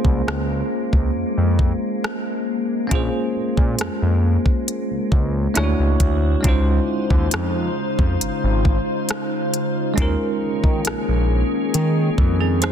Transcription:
Already playing: ambient pad G#3 A#3, tine electric piano A#3 C#4 F4 G#4 C5
0.05 analog synth bass C2, kick
0.27 analog synth bass C#2, cross-stick
0.93 analog synth bass C#2, kick
1.16 analog synth bass F2
1.37 analog synth bass F2
1.59 kick
2.04 cross-stick
2.87 tine electric piano A#3 C#4 F4
2.91 analog synth bass A#1, tine electric piano G#4 C5, kick, closed hi-hat
3.36 analog synth bass A#2
3.57 analog synth bass A#2, kick
3.79 analog synth bass F2, cross-stick, closed hi-hat
4.02 analog synth bass F2
4.46 kick
4.68 closed hi-hat
4.90 analog synth bass C#2
5.12 analog synth bass C#2, kick
5.54 analog synth bass D2, tine electric piano A3 D4 E4 F4 C#5, cross-stick, closed hi-hat
5.64 tine electric piano F#4
5.79 analog synth bass C#2
6.00 analog synth bass D2, kick, closed hi-hat
6.41 analog synth bass C#2, ambient pad C#3 D#4 F4 C5, tine electric piano G#3 C#4 D#4, kick, closed hi-hat
6.47 tine electric piano F4 C5
7.10 analog synth bass D#2, kick
7.31 analog synth bass F2, cross-stick, closed hi-hat
7.99 analog synth bass F2, kick
8.21 analog synth bass G#1, closed hi-hat
8.44 analog synth bass G#1
8.65 kick
9.09 cross-stick, closed hi-hat
9.54 closed hi-hat
9.94 ambient pad D#3 A#3 C#4 G#4, tine electric piano G#3 C#4, kick, closed hi-hat
9.98 analog synth bass D#2, tine electric piano D#4 F4
10.02 tine electric piano A#4
10.42 analog synth bass D#3
10.64 analog synth bass D#3, kick
10.85 analog synth bass A#1, cross-stick, closed hi-hat
11.08 analog synth bass A#1
11.74 analog synth bass D#3, closed hi-hat
12.18 analog synth bass F2, kick
12.40 tine electric piano C4 G#4
12.62 tine electric piano D#4 C5, cross-stick, closed hi-hat

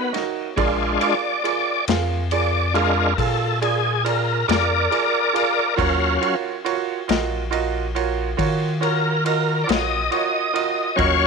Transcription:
Already playing: tonewheel organ B3
0.13 grand piano D#4 F#4 A#4 D#5, snare, ride
0.56 analog synth bass A#1, tonewheel organ G#3 D4 F4, grand piano F4 G#4 A#4 D5, kick, ride
1.00 grand piano F4 G#4 A#4 F5, tonewheel organ D5, ride
1.44 grand piano F4 G#4 A#4 D5, ride
1.88 analog synth bass F2, grand piano F4 G#4 A#4 F5, snare, ride
2.31 grand piano F4 G#4 A#4 D5, tonewheel organ D5, ride
2.74 tonewheel organ G#3 D4 F4 A#4, grand piano F4 G#4 A#4 F5, ride
3.17 analog synth bass A#2, grand piano F4 G#4 A#4 F5, tonewheel organ A4, kick, ride
3.61 grand piano F4 G#4 A#4 D5, tonewheel organ G#4, ride
4.04 grand piano F4 G#4 A#4 D5, tonewheel organ A#4, ride
4.48 analog synth bass F2, grand piano F4 G#4 A#4 D5, tonewheel organ A#4 D5, snare, ride
4.91 grand piano F4 G#4 A#4 D5, ride
5.33 grand piano F4 G#4 A#4 F5, ride
5.76 analog synth bass D#2, tonewheel organ F#3 C#4 F5, grand piano F4 F#4 A#4 C#5, kick, ride
6.20 grand piano F4 F#4 A#4 C#5, ride
6.65 grand piano F4 F#4 A#4 C#5, ride
7.08 analog synth bass A#1, grand piano F4 F#4 A#4 D#5, snare, ride
7.51 grand piano F4 F#4 A#4 D#5, ride
7.95 grand piano F4 F#4 A#4 C#5, ride
8.37 analog synth bass D#3, grand piano F4 F#4 A#4 C#5, kick, ride
8.80 grand piano F4 F#4 A#4 C#5, tonewheel organ A#4, ride
9.25 grand piano F4 F#4 A#4 D#5, tonewheel organ A#4, ride
9.64 grand piano F4 F#4 A#4 C#5, tonewheel organ D5
9.69 analog synth bass A#1, tonewheel organ D#5, snare, ride
10.11 grand piano F4 F#4 A#4 C#5, tonewheel organ D#5, ride
10.53 grand piano F4 F#4 A#4 D#5, ride
10.96 analog synth bass D#2, tonewheel organ F#3 C#4 C#5 F5, grand piano F4 F#4 A#4 D#5, kick, ride

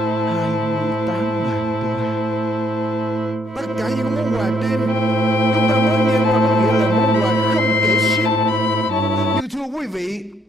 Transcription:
Already playing: cello A2, viola E4, violin C5 A5
3.51 cello A2, viola E4, violin C5
4.89 violin G5
6.24 violin A5
6.70 violin G5
6.93 violin A5
7.14 violin B5
7.58 violin C6
8.25 violin A5
8.48 violin B5
8.92 cello G2, viola E4, violin C#5 A5

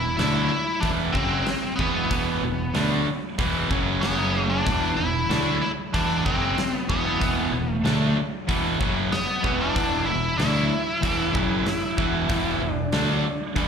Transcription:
Already playing: fingered electric bass E1, distorted electric guitar E2 B2, lead electric guitar E4
0.17 fingered electric bass D2, distorted electric guitar D3 A3 D4, lead electric guitar E4, snare, open hi-hat
0.48 lead electric guitar E4, muted distorted electric guitar stroke, muted overdriven electric guitar stroke, muted fingered electric bass stroke
0.80 fingered electric bass E1, distorted electric guitar E2 B2 E3, lead electric guitar D4, kick, open hi-hat
1.13 fingered electric bass F#1, distorted electric guitar F#2 C#3 F#3, lead electric guitar C4, kick
1.46 muted fingered electric bass stroke, muted overdriven electric guitar stroke, muted distorted electric guitar stroke, snare, open hi-hat
1.76 fingered electric bass E1, distorted electric guitar E2 B2, lead electric guitar B3, kick
1.80 distorted electric guitar E3
2.11 fingered electric bass E1, distorted electric guitar E2 B2 E3, kick, open hi-hat
2.43 fingered electric bass E1, distorted electric guitar E2 B2
2.74 fingered electric bass D2, distorted electric guitar D3 A3 D4, snare, open hi-hat
3.06 muted fingered electric bass stroke, muted overdriven electric guitar stroke, muted distorted electric guitar stroke
3.39 fingered electric bass E1, distorted electric guitar E2 B2 E3, kick, open hi-hat
3.71 fingered electric bass F#1, distorted electric guitar F#2 C#3 F#3, kick
4.01 fingered electric bass F#1, distorted electric guitar F#2 C#3 F#3, lead electric guitar B3, snare, open hi-hat
4.50 lead electric guitar D4
4.67 fingered electric bass E1, distorted electric guitar E2 B2 E3, kick, open hi-hat
4.96 fingered electric bass E1, distorted electric guitar E2 B2, lead electric guitar E4
5.30 fingered electric bass D2, distorted electric guitar D3 A3 D4, snare, open hi-hat
5.61 lead electric guitar E4, muted overdriven electric guitar stroke, muted fingered electric bass stroke, muted distorted electric guitar stroke
5.94 fingered electric bass E1, distorted electric guitar E2 B2 E3, lead electric guitar D4, kick, open hi-hat
6.25 fingered electric bass F#1, distorted electric guitar F#2 C#3 F#3, lead electric guitar C4, kick
6.58 muted overdriven electric guitar stroke, muted fingered electric bass stroke, muted distorted electric guitar stroke, snare, open hi-hat
6.72 lead electric guitar B3
6.89 fingered electric bass E1, distorted electric guitar E2 B2 E3, lead electric guitar B3, kick
7.21 fingered electric bass E1, distorted electric guitar E2 B2 E3, kick, open hi-hat
7.54 fingered electric bass E1, distorted electric guitar E2 B2
7.73 lead electric guitar A3
7.85 fingered electric bass D2, distorted electric guitar D3 A3 D4, snare, open hi-hat
8.17 muted overdriven electric guitar stroke, muted distorted electric guitar stroke, muted fingered electric bass stroke
8.48 fingered electric bass E1, distorted electric guitar E2 B2 E3, kick, open hi-hat
8.80 fingered electric bass F#1, distorted electric guitar F#2 C#3 F#3, kick
9.12 lead electric guitar B3, muted distorted electric guitar stroke, muted overdriven electric guitar stroke, muted fingered electric bass stroke, snare, open hi-hat
9.43 fingered electric bass E1, distorted electric guitar E2 B2 E3, kick
9.61 lead electric guitar D4
9.76 fingered electric bass E1, distorted electric guitar E2 B2 E3, kick, open hi-hat
10.06 fingered electric bass E1, distorted electric guitar E2 B2, lead electric guitar E4
10.38 fingered electric bass D2, distorted electric guitar D3 A3 D4, lead electric guitar E4, snare, open hi-hat
10.71 muted distorted electric guitar stroke, muted overdriven electric guitar stroke, muted fingered electric bass stroke
11.01 fingered electric bass E1, distorted electric guitar E2 B2 E3, kick, open hi-hat
11.33 fingered electric bass F#1, distorted electric guitar F#2 C#3 F#3, kick
11.66 muted distorted electric guitar stroke, muted fingered electric bass stroke, muted overdriven electric guitar stroke, snare, open hi-hat
11.97 fingered electric bass E1, distorted electric guitar E2 B2 E3, kick
12.29 fingered electric bass E1, distorted electric guitar E2 B2 E3, kick, open hi-hat
12.61 fingered electric bass E1, distorted electric guitar E2 B2
12.75 lead electric guitar D4
12.92 fingered electric bass D2, distorted electric guitar D3 A3 D4, snare, open hi-hat
13.25 muted distorted electric guitar stroke, muted fingered electric bass stroke, muted overdriven electric guitar stroke
13.55 fingered electric bass E1, distorted electric guitar E2 B2 E3, kick, open hi-hat

